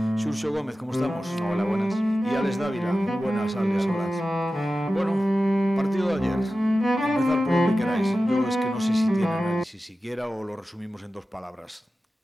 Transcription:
0, 0, Header, 1, 2, 480
1, 0, Start_track
1, 0, Tempo, 686499
1, 640, Time_signature, 4, 2, 24, 8
1, 640, Tempo, 662983
1, 3520, Tempo, 647249
1, 5920, Tempo, 625000
1, 7079, End_track
2, 0, Start_track
2, 0, Title_t, "Cello"
2, 0, Program_c, 0, 42
2, 0, Note_on_c, 0, 45, 64
2, 402, Note_off_c, 0, 45, 0
2, 640, Note_on_c, 0, 48, 63
2, 751, Note_off_c, 0, 48, 0
2, 762, Note_on_c, 0, 52, 51
2, 878, Note_on_c, 0, 53, 60
2, 881, Note_off_c, 0, 52, 0
2, 1108, Note_on_c, 0, 55, 70
2, 1114, Note_off_c, 0, 53, 0
2, 1355, Note_off_c, 0, 55, 0
2, 1358, Note_on_c, 0, 57, 61
2, 1602, Note_off_c, 0, 57, 0
2, 1604, Note_on_c, 0, 59, 66
2, 1723, Note_off_c, 0, 59, 0
2, 1724, Note_on_c, 0, 55, 56
2, 1845, Note_off_c, 0, 55, 0
2, 1845, Note_on_c, 0, 56, 47
2, 1964, Note_off_c, 0, 56, 0
2, 1970, Note_on_c, 0, 53, 58
2, 2080, Note_on_c, 0, 55, 67
2, 2082, Note_off_c, 0, 53, 0
2, 2198, Note_off_c, 0, 55, 0
2, 2201, Note_on_c, 0, 59, 58
2, 2247, Note_off_c, 0, 59, 0
2, 2317, Note_on_c, 0, 56, 59
2, 2548, Note_off_c, 0, 56, 0
2, 2556, Note_on_c, 0, 55, 64
2, 2785, Note_off_c, 0, 55, 0
2, 2788, Note_on_c, 0, 53, 63
2, 3023, Note_on_c, 0, 52, 74
2, 3025, Note_off_c, 0, 53, 0
2, 3270, Note_off_c, 0, 52, 0
2, 3272, Note_on_c, 0, 50, 62
2, 3511, Note_on_c, 0, 55, 75
2, 3516, Note_off_c, 0, 50, 0
2, 4476, Note_on_c, 0, 36, 61
2, 4478, Note_off_c, 0, 55, 0
2, 4598, Note_off_c, 0, 36, 0
2, 4601, Note_on_c, 0, 55, 53
2, 4719, Note_on_c, 0, 57, 73
2, 4723, Note_off_c, 0, 55, 0
2, 4958, Note_off_c, 0, 57, 0
2, 4959, Note_on_c, 0, 59, 81
2, 5080, Note_off_c, 0, 59, 0
2, 5081, Note_on_c, 0, 62, 68
2, 5200, Note_off_c, 0, 62, 0
2, 5201, Note_on_c, 0, 60, 79
2, 5442, Note_off_c, 0, 60, 0
2, 5444, Note_on_c, 0, 53, 82
2, 5562, Note_off_c, 0, 53, 0
2, 5570, Note_on_c, 0, 57, 70
2, 5682, Note_on_c, 0, 59, 64
2, 5687, Note_off_c, 0, 57, 0
2, 5799, Note_off_c, 0, 59, 0
2, 5803, Note_on_c, 0, 55, 70
2, 5920, Note_off_c, 0, 55, 0
2, 5922, Note_on_c, 0, 57, 70
2, 6041, Note_on_c, 0, 60, 68
2, 6042, Note_off_c, 0, 57, 0
2, 6159, Note_off_c, 0, 60, 0
2, 6169, Note_on_c, 0, 59, 64
2, 6401, Note_off_c, 0, 59, 0
2, 6409, Note_on_c, 0, 57, 68
2, 6642, Note_off_c, 0, 57, 0
2, 6651, Note_on_c, 0, 55, 73
2, 6767, Note_off_c, 0, 55, 0
2, 6767, Note_on_c, 0, 52, 68
2, 6884, Note_off_c, 0, 52, 0
2, 6885, Note_on_c, 0, 53, 76
2, 7079, Note_off_c, 0, 53, 0
2, 7079, End_track
0, 0, End_of_file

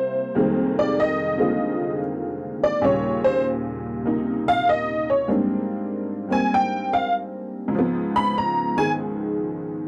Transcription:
0, 0, Header, 1, 2, 480
1, 0, Start_track
1, 0, Key_signature, -3, "major"
1, 0, Tempo, 614125
1, 281, Time_signature, 4, 2, 24, 8
1, 7721, End_track
2, 0, Start_track
2, 0, Title_t, "Honky-tonk piano"
2, 0, Program_c, 0, 3
2, 0, Note_on_c, 0, 48, 49
2, 0, Note_on_c, 0, 55, 45
2, 0, Note_on_c, 0, 58, 44
2, 0, Note_on_c, 0, 64, 52
2, 0, Note_on_c, 0, 72, 66
2, 265, Note_off_c, 0, 48, 0
2, 268, Note_off_c, 0, 55, 0
2, 272, Note_off_c, 0, 58, 0
2, 273, Note_on_c, 0, 41, 58
2, 277, Note_on_c, 0, 48, 52
2, 280, Note_on_c, 0, 55, 50
2, 280, Note_on_c, 0, 56, 52
2, 284, Note_on_c, 0, 51, 58
2, 284, Note_on_c, 0, 58, 50
2, 291, Note_off_c, 0, 64, 0
2, 585, Note_off_c, 0, 72, 0
2, 617, Note_on_c, 0, 74, 77
2, 761, Note_off_c, 0, 74, 0
2, 780, Note_on_c, 0, 75, 73
2, 1071, Note_off_c, 0, 56, 0
2, 1073, Note_off_c, 0, 58, 0
2, 1077, Note_on_c, 0, 50, 45
2, 1082, Note_on_c, 0, 56, 39
2, 1084, Note_on_c, 0, 58, 42
2, 1089, Note_on_c, 0, 60, 42
2, 1096, Note_on_c, 0, 65, 48
2, 1547, Note_off_c, 0, 75, 0
2, 2060, Note_on_c, 0, 74, 79
2, 2194, Note_off_c, 0, 55, 0
2, 2198, Note_off_c, 0, 41, 0
2, 2200, Note_off_c, 0, 48, 0
2, 2200, Note_off_c, 0, 50, 0
2, 2200, Note_on_c, 0, 39, 53
2, 2202, Note_off_c, 0, 56, 0
2, 2202, Note_on_c, 0, 46, 47
2, 2203, Note_off_c, 0, 51, 0
2, 2203, Note_off_c, 0, 58, 0
2, 2203, Note_off_c, 0, 74, 0
2, 2206, Note_off_c, 0, 60, 0
2, 2206, Note_on_c, 0, 55, 46
2, 2209, Note_off_c, 0, 65, 0
2, 2213, Note_on_c, 0, 49, 55
2, 2224, Note_on_c, 0, 73, 75
2, 2531, Note_off_c, 0, 73, 0
2, 2536, Note_on_c, 0, 72, 85
2, 2681, Note_off_c, 0, 72, 0
2, 3152, Note_on_c, 0, 48, 47
2, 3169, Note_on_c, 0, 58, 42
2, 3181, Note_on_c, 0, 63, 48
2, 3503, Note_on_c, 0, 77, 100
2, 3645, Note_off_c, 0, 77, 0
2, 3667, Note_on_c, 0, 75, 75
2, 3973, Note_off_c, 0, 75, 0
2, 3985, Note_on_c, 0, 73, 70
2, 4115, Note_off_c, 0, 55, 0
2, 4117, Note_off_c, 0, 58, 0
2, 4118, Note_off_c, 0, 48, 0
2, 4122, Note_off_c, 0, 39, 0
2, 4123, Note_off_c, 0, 46, 0
2, 4125, Note_on_c, 0, 44, 51
2, 4126, Note_off_c, 0, 73, 0
2, 4127, Note_on_c, 0, 55, 45
2, 4128, Note_off_c, 0, 49, 0
2, 4129, Note_on_c, 0, 58, 44
2, 4132, Note_off_c, 0, 63, 0
2, 4135, Note_on_c, 0, 60, 47
2, 4136, Note_on_c, 0, 62, 50
2, 4901, Note_off_c, 0, 55, 0
2, 4913, Note_off_c, 0, 58, 0
2, 4913, Note_on_c, 0, 55, 44
2, 4923, Note_off_c, 0, 60, 0
2, 4925, Note_on_c, 0, 58, 41
2, 4935, Note_on_c, 0, 60, 50
2, 4942, Note_on_c, 0, 80, 93
2, 5085, Note_off_c, 0, 80, 0
2, 5112, Note_on_c, 0, 79, 82
2, 5416, Note_off_c, 0, 79, 0
2, 5419, Note_on_c, 0, 77, 83
2, 5563, Note_off_c, 0, 77, 0
2, 6003, Note_on_c, 0, 37, 58
2, 6020, Note_off_c, 0, 44, 0
2, 6031, Note_on_c, 0, 44, 50
2, 6038, Note_off_c, 0, 55, 0
2, 6044, Note_off_c, 0, 58, 0
2, 6049, Note_off_c, 0, 60, 0
2, 6050, Note_off_c, 0, 62, 0
2, 6056, Note_on_c, 0, 53, 51
2, 6086, Note_on_c, 0, 59, 62
2, 6377, Note_on_c, 0, 83, 100
2, 6522, Note_off_c, 0, 83, 0
2, 6549, Note_on_c, 0, 82, 86
2, 6832, Note_off_c, 0, 44, 0
2, 6844, Note_on_c, 0, 44, 43
2, 6853, Note_on_c, 0, 51, 43
2, 6854, Note_off_c, 0, 82, 0
2, 6861, Note_on_c, 0, 80, 96
2, 6867, Note_on_c, 0, 56, 49
2, 6950, Note_off_c, 0, 80, 0
2, 7721, Note_off_c, 0, 37, 0
2, 7721, Note_off_c, 0, 44, 0
2, 7721, Note_off_c, 0, 51, 0
2, 7721, Note_off_c, 0, 53, 0
2, 7721, Note_off_c, 0, 56, 0
2, 7721, Note_off_c, 0, 59, 0
2, 7721, End_track
0, 0, End_of_file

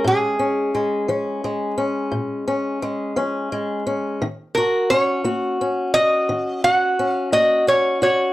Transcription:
0, 0, Header, 1, 3, 480
1, 0, Start_track
1, 0, Key_signature, -5, "minor"
1, 0, Tempo, 693642
1, 28, Time_signature, 12, 3, 24, 8
1, 5759, End_track
2, 0, Start_track
2, 0, Title_t, "Resonator guitar played with a steel bar"
2, 0, Program_c, 0, 25
2, 51, Note_on_c, 0, 68, 73
2, 973, Note_off_c, 0, 68, 0
2, 3146, Note_on_c, 0, 70, 67
2, 3391, Note_on_c, 0, 73, 85
2, 3394, Note_off_c, 0, 70, 0
2, 4107, Note_off_c, 0, 73, 0
2, 4109, Note_on_c, 0, 75, 95
2, 4593, Note_off_c, 0, 75, 0
2, 4596, Note_on_c, 0, 78, 92
2, 4907, Note_off_c, 0, 78, 0
2, 4907, Note_on_c, 0, 77, 92
2, 5043, Note_off_c, 0, 77, 0
2, 5072, Note_on_c, 0, 75, 88
2, 5314, Note_off_c, 0, 75, 0
2, 5317, Note_on_c, 0, 73, 85
2, 5535, Note_off_c, 0, 73, 0
2, 5556, Note_on_c, 0, 73, 77
2, 5759, Note_off_c, 0, 73, 0
2, 5759, End_track
3, 0, Start_track
3, 0, Title_t, "Steel-string acoustic guitar"
3, 0, Program_c, 1, 25
3, 0, Note_on_c, 1, 56, 55
3, 0, Note_on_c, 1, 61, 58
3, 30, Note_on_c, 1, 46, 70
3, 269, Note_off_c, 1, 61, 0
3, 272, Note_on_c, 1, 61, 54
3, 461, Note_off_c, 1, 46, 0
3, 508, Note_off_c, 1, 56, 0
3, 516, Note_on_c, 1, 56, 53
3, 750, Note_on_c, 1, 53, 56
3, 751, Note_off_c, 1, 61, 0
3, 754, Note_on_c, 1, 61, 53
3, 990, Note_off_c, 1, 56, 0
3, 998, Note_on_c, 1, 56, 53
3, 1181, Note_off_c, 1, 53, 0
3, 1226, Note_off_c, 1, 61, 0
3, 1229, Note_on_c, 1, 61, 53
3, 1464, Note_on_c, 1, 46, 65
3, 1710, Note_off_c, 1, 61, 0
3, 1713, Note_on_c, 1, 61, 59
3, 1898, Note_off_c, 1, 46, 0
3, 1945, Note_off_c, 1, 56, 0
3, 1954, Note_on_c, 1, 56, 55
3, 2188, Note_off_c, 1, 61, 0
3, 2188, Note_on_c, 1, 53, 61
3, 2191, Note_on_c, 1, 61, 59
3, 2428, Note_off_c, 1, 56, 0
3, 2437, Note_on_c, 1, 56, 57
3, 2620, Note_off_c, 1, 53, 0
3, 2672, Note_off_c, 1, 61, 0
3, 2675, Note_on_c, 1, 61, 55
3, 2912, Note_off_c, 1, 56, 0
3, 2918, Note_on_c, 1, 51, 71
3, 2938, Note_off_c, 1, 61, 0
3, 3165, Note_on_c, 1, 66, 59
3, 3345, Note_off_c, 1, 51, 0
3, 3398, Note_on_c, 1, 61, 57
3, 3629, Note_on_c, 1, 58, 59
3, 3630, Note_off_c, 1, 66, 0
3, 3633, Note_on_c, 1, 66, 63
3, 3880, Note_off_c, 1, 61, 0
3, 3883, Note_on_c, 1, 61, 52
3, 4060, Note_off_c, 1, 58, 0
3, 4114, Note_off_c, 1, 66, 0
3, 4117, Note_on_c, 1, 66, 59
3, 4353, Note_on_c, 1, 51, 65
3, 4587, Note_off_c, 1, 66, 0
3, 4595, Note_on_c, 1, 66, 66
3, 4782, Note_off_c, 1, 51, 0
3, 4836, Note_off_c, 1, 61, 0
3, 4839, Note_on_c, 1, 61, 57
3, 5064, Note_off_c, 1, 66, 0
3, 5068, Note_on_c, 1, 58, 62
3, 5072, Note_on_c, 1, 66, 64
3, 5307, Note_off_c, 1, 61, 0
3, 5310, Note_on_c, 1, 61, 52
3, 5499, Note_off_c, 1, 58, 0
3, 5540, Note_off_c, 1, 66, 0
3, 5549, Note_on_c, 1, 66, 60
3, 5759, Note_off_c, 1, 61, 0
3, 5759, Note_off_c, 1, 66, 0
3, 5759, End_track
0, 0, End_of_file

